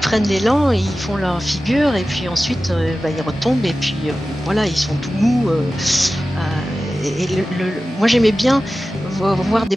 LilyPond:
<<
  \new Staff \with { instrumentName = "String machine" } { \time 4/4 \key b \minor \tempo 4 = 74 <b fis' b'>4 <d' a' e''>4 <b fis' b'>2 | <cis' gis' dis''>4 <d' a' e''>4 <cis' gis' dis''>4 <b fis' b'>4 | <g d' a'>4 <a e' b'>4 <g d' a'>2 | }
  \new Staff \with { instrumentName = "Distorted electric guitar" } { \clef bass \time 4/4 \key b \minor <b,, fis, b,>8 <b,, fis,>8 <d, a, d>4 <b,, fis, b,>8 <d, a, d>8 <b,, fis,>8 <a, e a>8 | <cis, gis, cis>4 <d, a, d>4 <cis, gis, cis>4 <b,, fis, b,>8 <fis, cis fis>8 | <g, d g>8 <g, d>8 <a, e a>4 <g, d g>8 <a, e a>8 <g, d>8 <e b e'>8 | }
  \new Staff \with { instrumentName = "Distorted electric guitar" } { \clef bass \time 4/4 \key b \minor <b,, fis, b,>8 <b,, fis,>8 <d, a, d>4 <b,, fis, b,>8 <d, a, d>8 <b,, fis,>8 <a, e a>8 | <cis, gis, cis>4 <d, a, d>4 <cis, gis, cis>4 <b,, fis, b,>8 <fis, cis fis>8 | <g, d g>8 <g, d>8 <a, e a>4 <g, d g>8 <a, e a>8 <g, d>8 <e b e'>8 | }
  \new Staff \with { instrumentName = "Fingered electric bass" } { \clef bass \time 4/4 \key b \minor b,,,8 b,,,8 d,,4 b,,,8 d,,8 b,,,8 a,,8 | cis,,4 d,,4 cis,,4 b,,,8 fis,,8 | g,,8 g,,8 a,,4 g,,8 a,,8 g,,8 e,8 | }
  \new DrumStaff \with { instrumentName = "Drums" } \drummode { \time 4/4 bd8 hho8 <hho sn>8 hho8 <hho bd>8 <hho bd>8 <hho sn>8 <hho bd>8 | <hho bd>8 hho8 <hho sn>8 hho8 <hho bd>8 hho8 <hho sn>16 sn16 <hho bd>8 | <cymc bd>8 hho8 <hho sn>8 hho8 <hho bd>8 <hho bd>8 <hho sn>16 sn16 <hho bd>8 | }
>>